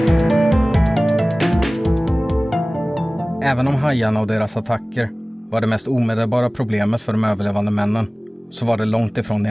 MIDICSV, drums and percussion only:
0, 0, Header, 1, 2, 480
1, 0, Start_track
1, 0, Tempo, 444444
1, 801, Time_signature, 4, 2, 24, 8
1, 10257, End_track
2, 0, Start_track
2, 0, Title_t, "Drums"
2, 78, Note_on_c, 9, 42, 81
2, 82, Note_on_c, 9, 36, 96
2, 186, Note_off_c, 9, 42, 0
2, 190, Note_off_c, 9, 36, 0
2, 207, Note_on_c, 9, 42, 62
2, 315, Note_off_c, 9, 42, 0
2, 322, Note_on_c, 9, 42, 64
2, 430, Note_off_c, 9, 42, 0
2, 561, Note_on_c, 9, 36, 89
2, 561, Note_on_c, 9, 42, 73
2, 669, Note_off_c, 9, 36, 0
2, 669, Note_off_c, 9, 42, 0
2, 802, Note_on_c, 9, 36, 111
2, 802, Note_on_c, 9, 42, 74
2, 910, Note_off_c, 9, 36, 0
2, 910, Note_off_c, 9, 42, 0
2, 927, Note_on_c, 9, 42, 49
2, 1035, Note_off_c, 9, 42, 0
2, 1043, Note_on_c, 9, 42, 76
2, 1151, Note_off_c, 9, 42, 0
2, 1171, Note_on_c, 9, 42, 63
2, 1279, Note_off_c, 9, 42, 0
2, 1281, Note_on_c, 9, 42, 64
2, 1389, Note_off_c, 9, 42, 0
2, 1409, Note_on_c, 9, 42, 61
2, 1517, Note_off_c, 9, 42, 0
2, 1523, Note_on_c, 9, 38, 97
2, 1525, Note_on_c, 9, 39, 79
2, 1631, Note_off_c, 9, 38, 0
2, 1633, Note_off_c, 9, 39, 0
2, 1649, Note_on_c, 9, 36, 93
2, 1653, Note_on_c, 9, 42, 60
2, 1757, Note_off_c, 9, 36, 0
2, 1760, Note_off_c, 9, 42, 0
2, 1760, Note_on_c, 9, 42, 76
2, 1761, Note_on_c, 9, 38, 118
2, 1764, Note_on_c, 9, 39, 95
2, 1868, Note_off_c, 9, 42, 0
2, 1869, Note_off_c, 9, 38, 0
2, 1872, Note_off_c, 9, 39, 0
2, 1887, Note_on_c, 9, 42, 52
2, 1995, Note_off_c, 9, 42, 0
2, 1998, Note_on_c, 9, 42, 79
2, 2002, Note_on_c, 9, 36, 97
2, 2106, Note_off_c, 9, 42, 0
2, 2110, Note_off_c, 9, 36, 0
2, 2127, Note_on_c, 9, 42, 64
2, 2235, Note_off_c, 9, 42, 0
2, 2241, Note_on_c, 9, 42, 66
2, 2242, Note_on_c, 9, 36, 86
2, 2349, Note_off_c, 9, 42, 0
2, 2350, Note_off_c, 9, 36, 0
2, 2480, Note_on_c, 9, 36, 92
2, 2480, Note_on_c, 9, 42, 74
2, 2588, Note_off_c, 9, 36, 0
2, 2588, Note_off_c, 9, 42, 0
2, 10257, End_track
0, 0, End_of_file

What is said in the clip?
Även om hajarna och deras attacker var det mest omedelbara problemet för de överlevande männen så var det långt ifrån det